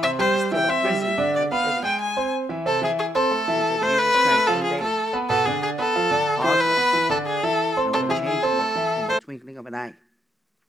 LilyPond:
<<
  \new Staff \with { instrumentName = "Erhu" } { \time 4/4 \key e \phrygian \tempo 4 = 182 e''8 c''4 g''8 e''4 e''4 | d''8 f''4 g''8 gis''4 r4 | \key a \minor a'8 gis'8 gis'8 a'2 c''8 | b'4. a'8 gis'8 a'4 r8 |
a'8 gis'8 gis'8 a'2 c''8 | b'4. a'8 gis'8 a'4 r8 | a'8 gis'8 gis'8 a'2 c''8 | }
  \new Staff \with { instrumentName = "Grand piano" } { \time 4/4 \key e \phrygian <c c' c''>8 <g g' g''>4 <e e' e''>8 <c' c'' c'''>8 <g g' g''>4 <d d' d''>8~ | <d d' d''>8 <b b' b''>4 <gis gis' gis''>4 <bis bis' bis''>4 <e e' e''>8 | \key a \minor <c c' c''>8 <e e' e''>4 <c' c'' c'''>8 <a a' a''>8 <e e' e''>4 <a a' a''>8~ | <a a' a''>8 <c' c'' c'''>8 <a a' a''>8 <f f' f''>4 <a a' a''>4 <b b' b''>8 |
<b, b b'>8 <d d' d''>4 <b b' b''>8 <f f' f''>8 <d d' d''>4 <e e' e''>8~ | <e e' e''>8 <b b' b''>8 <e e' e''>8 <d d' d''>4 <e e' e''>4 <c' c'' c'''>8 | <c c' c''>8 <e e' e''>4 <c' c'' c'''>8 <a a' a''>8 <e e' e''>4 <a a' a''>8 | }
>>